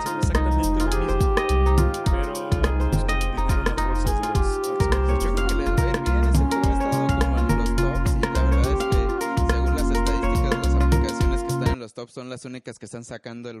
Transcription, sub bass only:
0.23 0.58 C2 medium
0.64 1.01 F1 medium
1.09 1.18 F1 loud
1.49 1.87 C2 medium
2.06 2.18 F1 loud
2.52 2.87 C2 medium
2.92 3.30 F1 medium
3.37 3.72 F1 loud
3.78 4.16 F1 loud
4.35 4.47 F1 loud
4.80 5.15 C2 medium
5.21 5.59 F1 medium
5.66 5.75 F1 loud
6.06 6.44 C2 medium
6.64 6.76 F1 loud
7.09 7.44 C2 medium
7.49 7.87 F1 medium
7.95 8.03 F1 loud
8.35 8.73 C2 medium
8.92 9.04 F1 loud
9.37 9.73 C2 medium
9.78 10.16 F1 medium
10.23 10.32 F1 medium
10.63 11.01 C2 medium
11.21 11.33 F1 loud
11.66 11.74 C2 medium

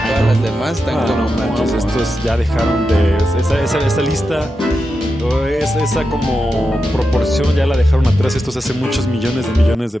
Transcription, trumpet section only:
0.00 0.32 D4 loud
0.00 0.32 A#4 medium
0.00 0.32 C5 medium
0.00 0.32 A5 loud
1.87 2.27 D#4 medium
1.87 2.27 A4 medium
1.87 2.27 C#5 medium
1.87 2.27 G5 medium
2.59 3.04 D4 medium
2.59 3.04 C5 medium
2.59 3.04 E5 loud
3.70 3.77 D4 medium
3.70 3.77 G#4 medium
3.70 3.77 A#4 medium
3.70 3.77 E5 medium
4.60 4.68 D4 medium
4.60 4.67 B4 medium
4.60 4.68 C5 medium
4.60 4.68 E5 medium

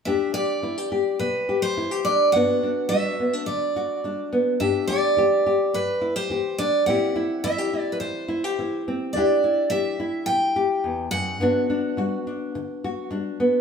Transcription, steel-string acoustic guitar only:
0.05 0.34 E5 medium
0.34 1.22 D5 medium
1.19 1.59 B4 medium
1.62 2.06 C5 medium
2.05 2.31 D5 medium
2.32 2.88 F#5 medium
2.89 3.42 E5 medium
3.46 4.27 D5 medium
4.60 4.87 E5 medium
4.88 5.76 D5 medium
5.74 6.15 B4 medium
6.16 6.60 C5 medium
6.58 6.85 D5 medium
6.86 7.43 F#5 medium
7.44 7.80 E5 medium
7.80 7.90 D5 medium
7.92 8.00 B4 soft
8.00 8.81 C5 medium
9.13 9.72 D5 medium
9.70 10.23 E5 medium
10.26 11.11 G5 medium
11.11 12.21 F#5 medium

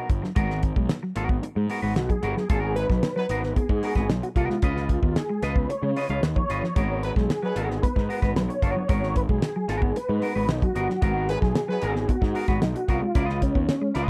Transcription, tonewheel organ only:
1.96 2.10 F#4 loud
2.10 2.48 G#4 loud
2.50 2.77 G#4 loud
2.76 3.15 B4 loud
3.16 3.53 B4 loud
3.56 4.11 G#4 loud
4.10 4.16 D#4 medium
4.23 4.29 F#4 medium
4.36 5.19 F4 loud
5.17 5.44 G#4 loud
5.43 5.70 B4 loud
5.70 6.25 C#5 loud
6.22 6.28 B4 loud
6.36 6.74 C#5 loud
6.75 7.03 C#5 loud
7.02 7.15 B4 loud
7.17 7.55 G#4 medium
7.56 7.83 G#4 medium
7.83 8.32 B4 loud
8.36 8.42 B4 loud
8.49 8.88 C#5 loud
8.90 9.17 C#5 loud
9.17 9.23 B4 loud
9.30 9.69 G#4 loud
9.70 9.97 G#4 medium
9.97 10.51 B4 loud
10.50 10.63 D#4 loud
10.63 11.01 F#4 loud
11.03 11.30 F#4 loud
11.29 11.68 G#4 loud
11.69 12.10 G#4 medium
12.10 12.64 F#4 medium
12.62 12.76 D#4 loud
12.76 12.88 F#4 medium
12.89 13.44 F4 medium
13.43 13.97 C#4 loud
13.96 14.08 F4 medium

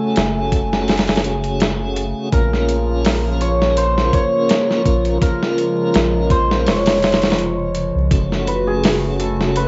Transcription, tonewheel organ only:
0.00 1.20 A3 medium
0.00 1.21 C#4 medium
0.00 1.21 F#4 medium
0.00 1.22 A4 medium
1.24 2.29 A3 medium
1.24 2.29 C#4 medium
1.24 2.29 F#4 medium
1.24 2.30 G#4 medium
2.32 4.81 A#3 medium
2.32 4.82 C#4 medium
2.32 4.82 F4 medium
2.32 4.83 A#4 medium
4.86 5.18 A#3 medium
4.86 5.18 C#4 medium
4.86 5.18 F4 medium
4.86 5.18 A#4 loud
5.21 6.98 A#3 medium
5.21 6.98 C#4 medium
5.21 6.99 F4 medium
5.21 6.99 A#4 medium
8.11 9.67 A3 medium
8.11 9.67 C#4 medium
8.11 9.67 F#4 medium

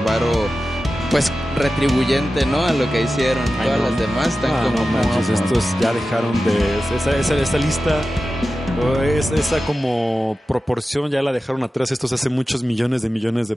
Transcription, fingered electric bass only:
0.08 0.36 D#2 medium
0.34 0.80 E1 medium
0.85 1.09 E1 medium
1.12 1.58 E1 medium
1.63 1.87 G#1 medium
1.90 2.36 B1 loud
2.42 2.65 B1 medium
2.69 3.14 D2 medium
3.21 3.47 A1 medium
3.47 3.93 B1 medium
3.98 4.22 B1 medium
4.27 4.72 B1 medium
4.78 5.01 D#2 medium
5.04 5.49 F#2 loud
5.55 5.79 F#2 medium
5.82 6.28 A2 medium
6.34 6.58 F#2 medium
6.60 9.20 E1 medium
9.38 9.64 E1 medium

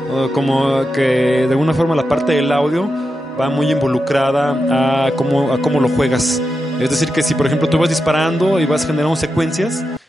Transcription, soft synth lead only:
0.00 0.83 A#4 medium
0.81 1.69 C#5 medium
1.68 2.94 B4 medium
3.37 4.22 C#5 loud
4.21 4.64 D#5 loud
4.62 5.06 C#5 medium
5.04 6.29 B4 medium
6.72 7.55 D#5 medium
7.54 7.98 C#5 loud
7.97 8.39 D#5 medium
8.37 9.62 E5 loud

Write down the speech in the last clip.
Como que de alguna forma la parte del audio va muy involucrada a cómo, a cómo lo juegas. Es decir, que si por ejemplo tú vas disparando y vas generando secuencias,